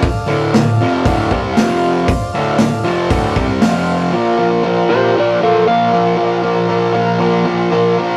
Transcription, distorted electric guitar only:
\new Staff \with { instrumentName = "Distorted electric guitar" } { \clef bass \time 4/4 \key bes \lydian \tempo 4 = 117 r8 <d, a, d>8 <d, a,>8 <f, c f>8 <d, a, d>8 <c g c'>8 <f, c f>4 | r8 <d, a, d>8 <d, a,>8 <f, c f>8 <d, a, d>8 <c g c'>8 <f, c f>4 | <bes, f bes>8 <bes, f bes>8 <bes, f bes>8 <bes, f bes>8 <bes, f bes>8 <bes, f bes>8 <bes, f bes>8 <bes, f bes>8 | <bes, f bes>8 <bes, f bes>8 <bes, f bes>8 <bes, f bes>8 <bes, f bes>8 <bes, f bes>8 <bes, f bes>8 <bes, f bes>8 | }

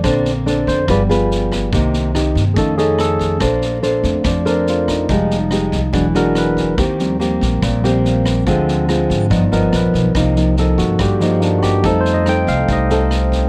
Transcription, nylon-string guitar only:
\new Staff \with { instrumentName = "Nylon-string guitar" } { \time 4/4 \key bes \major \tempo 4 = 142 << { <d' a' c''>8 r8 <d' a' c''>4 <f' aes' b'>8 <f' aes' b'>4. | <bes ees' g'>4 <bes ees' g'>8 r8 <cis' ees' a'>8 <cis' ees' a'>4. | <d' a' c''>4 <d' a' c''>4. <d' a' c''>4. | <aes ees' g'>8 r8 <aes ees' g'>8 r8 <gis d' fis'>8 <gis d' fis'>4. |
<bes c' g'>4 <bes c' g'>4. <bes c' g'>4. | <aes c' f'>4 <aes c' f'>4 <f b dis'>8 <f b dis'>4. | <f bes ees'>4 <f bes ees'>4 r8 <f bes ees'>4. | <c' ees' a'>4 <c' ees' a'>4 r8 <c' ees' a'>4. | } \\ { bes2 g2 | c2 f2 | bes2 f2 | f2 e2 |
ees2 bes,2 | d2 g,2 | c2 g,2 | f2 c2 | } >> }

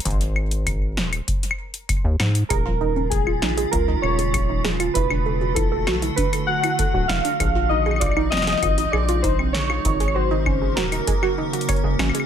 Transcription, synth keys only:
\new Staff \with { instrumentName = "Synth keys" } { \time 4/4 \key aes \major \tempo 4 = 98 r1 | bes'4 aes'4 bes'8 des''4 r8 | b'4 a'4 b'8 fis''4 f''8~ | f''8 ees''8 d''8 ees''4 d''8 c''8 des''8~ |
des''8 c''4 bes'2 r8 | }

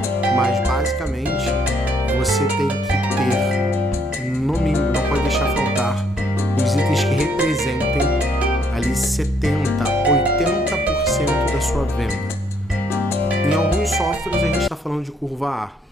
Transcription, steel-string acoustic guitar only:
\new Staff \with { instrumentName = "Steel-string acoustic guitar" } { \time 4/4 \key c \minor \tempo 4 = 147 <c f g c' f'>4 <f g c' f'>4 r4 <f g c' f'>8 <f g c' f'>8 | <c ees bes c' g'>4 <ees bes c' g'>4 r4 <ees bes c' g'>8 <ees bes c' g'>8 | <c f g c' f'>4 <f g c' f'>4 r4 <f g c' f'>8 <f g c' f'>8 | <c ees bes c' g'>4 <ees bes c' g'>4 r4 <ees bes c' g'>8 <ees bes c' g'>8 |
<c f g c' f'>4 <f g c' f'>4 r4 <f g c' f'>8 <f g c' f'>8 | <c ees bes c' g'>4 <ees bes c' g'>4 r4 <ees bes c' g'>8 <ees bes c' g'>8 | <c f g c' f'>4 <f g c' f'>4 r4 <f g c' f'>8 <f g c' f'>8 | <c ees bes c' g'>4 <ees bes c' g'>4 r4 <ees bes c' g'>8 <ees bes c' g'>8 |
<c f g c' f'>4 <f g c' f'>4 r4 <f g c' f'>8 <f g c' f'>8 | }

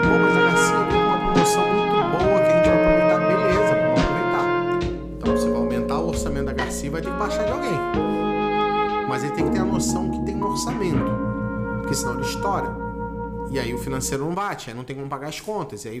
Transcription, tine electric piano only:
\new Staff \with { instrumentName = "Tine electric piano" } { \time 6/8 \key bes \minor \tempo 4. = 45 << { r2. | r2. | r2. | r2 aes''8 ces'''8 |
r2. | } \\ { <f c' ees' ges' aes'>2. | <f ees' a' des''>2. | <bes aes' c'' des''>2. | <aes ees' ges' bes' ces''>4. <des bes ces' ees' f' a'>4. |
<bes, aes des' c''>2. | } >> }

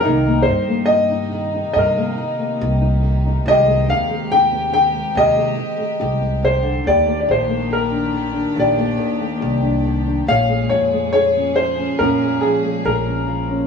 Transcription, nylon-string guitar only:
\new Staff \with { instrumentName = "Nylon-string guitar" } { \time 4/4 \key ees \major \tempo 4 = 70 << { <ees bes ees' g'>16 bes8 bes16 g'16 ees'8 ees'8 bes8 bes16 g'16 ees'8 ees'16 | <ees aes c' g'>16 aes8 aes16 g'16 c'8 c'8 aes8 aes16 g'16 c'8. | r16 bes8 bes16 g'16 d'8 d'8 bes8 bes16 g'16 d'8 d'16 | r16 aes8 aes16 aes'16 des'8 des'8 aes8 aes16 aes'16 des'8 des'16 | } \\ { c8 ees4 ees8 c8 ees4 ees8 | c8 ees4 ees8 c8 ees4 c16 d16 | ees,8 ees4 ees8 ees,8 ees4 ees8 | bes,8 f4 f8 bes,8 f4 f8 | } >> }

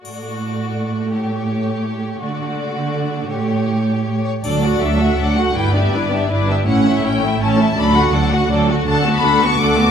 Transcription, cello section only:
\new Staff \with { instrumentName = "Cello section" } { \clef bass \time 3/4 \key d \major \tempo 4 = 164 a,2.~ | a,2. | d2. | a,2~ a,8 r8 |
d,4 d,4 d,4 | g,4 g,4 g,4 | a,4 a,4 a,4 | d,4 d,4 d,4 |
\key b \dorian d,4 d,4 d,4 | }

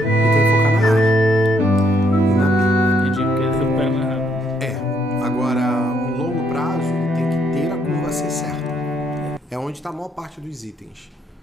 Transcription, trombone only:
\new Staff \with { instrumentName = "Trombone" } { \time 6/8 \key b \phrygian \tempo 4. = 77 e'4. e'4. | b2. | c'2~ c'8 r8 | d'4. d'8. c'8. |
b4. b4. | d'4. d'4. | }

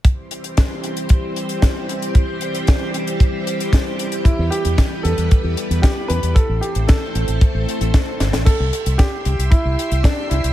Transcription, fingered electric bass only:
\new Staff \with { instrumentName = "Fingered electric bass" } { \clef bass \time 4/4 \key c \major \tempo 4 = 114 r1 | r1 | r16 e,16 r16 e,16 r8 e,16 e,16 r16 e,16 r16 e,16 r8 e,16 e,16 | r16 a,,16 r16 a,,16 r8 a,,16 a,,16 r16 a,,16 r16 a,,16 r8 g,,16 a,,16 |
r16 c,16 r16 c,16 r8 c,16 c,16 r16 c,16 r16 c,16 r8 c,16 c,16 | }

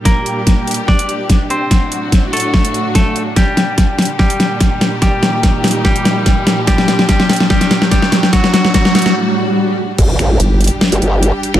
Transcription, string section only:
\new Staff \with { instrumentName = "String section" } { \time 4/4 \key g \minor \tempo 4 = 145 << { <bes, g g'>1 | <a, fis fis'>1 | <bes, g g'>1~ | <bes, g g'>1~ |
<bes, g g'>1 | <a, fis fis'>1 | <g g'>1 | } \\ { d'1~ | d'1~ | d'1 | ees'1 |
d'1~ | d'1 | d'1 | } >> }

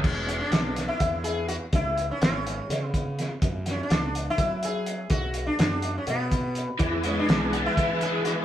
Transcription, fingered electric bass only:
\new Staff \with { instrumentName = "Fingered electric bass" } { \clef bass \time 7/8 \key e \mixolydian \tempo 4 = 124 e,,4 b,,4 e,4. | cis,4 gis,,4 cis4. | fis,4 cis,4 fis4. | b,,4 fis,4 b,4. |
e,4 b,,4 e4. | }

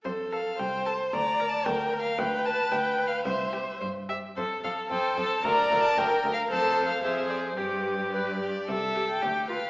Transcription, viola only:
\new Staff \with { instrumentName = "Viola" } { \time 2/4 \key f \major \tempo 4 = 112 a'4 c''4 | d''4 bes'4 | b'2 | c''4 c''8 e''8 |
r4 c''4 | d''4 bes'4 | \key c \major a'4 aes'4 | g'4 b'8 g'8 |
r8 g'8 r8 f'8 | }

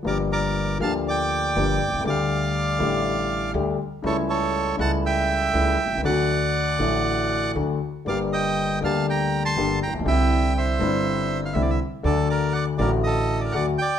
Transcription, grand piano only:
\new Staff \with { instrumentName = "Grand piano" } { \clef bass \time 4/4 \key g \minor \tempo 4 = 120 <g,, g, f bes d' g'>4. <d, d f bes d' g'>4. <g,, g, f bes d' g'>8 r32 b,,32 c,32 cis,32 | <d, d g a g'>4. <a,, a, d g a g'>4. <d, d g a g'>8 r8 | <cis, cis g a e'>4. <cis, cis g a e'>4. <cis, cis g a e'>8 r32 b,,32 c,32 cis,32 | <d, d fis a fis'>4. <a,, a, d fis a fis'>4. <d, d fis a fis'>8 r8 |
<g,, g, d g bes g'>4. <d, d g bes g'>4. <g,, g, d g bes g'>8 r32 a,,32 bes,,32 b,,32 | <c, c d g c' e'>4. <g,, g, d g c' e'>4. <c, c d g c' e'>8 r8 | <d, d fis a fis'>4. <a,, a, d fis a fis'>4. <d, d fis a fis'>8 r8 | }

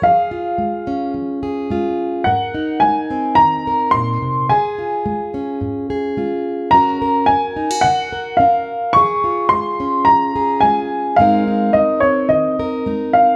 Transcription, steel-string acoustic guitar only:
\new Staff \with { instrumentName = "Steel-string acoustic guitar" } { \time 4/4 \key des \major \tempo 4 = 108 << { aes'8 f'4 des'4 aes'8 f'4 | bes'8 ees'4 c'4 bes'4. | aes'8 f'4 des'4 aes'8 f'4 | <des' ges' bes'>8 bes'4 ees'16 ges'8. bes'8 bes'4 |
aes'8 f'4 des'4 aes'8 f'4 | <aes c' ees' bes'>8 ees'4 c'4 bes'8 ees'4 | } \\ { f4 aes4 f4 aes4 | aes,4 aes4 ees4 bes,8 c8 | des4 aes4 aes,4 aes4 | ges4 r4 des4 des'4 |
f4 aes4 f4 aes4 | aes,4 aes4 ees4 aes4 | } >> }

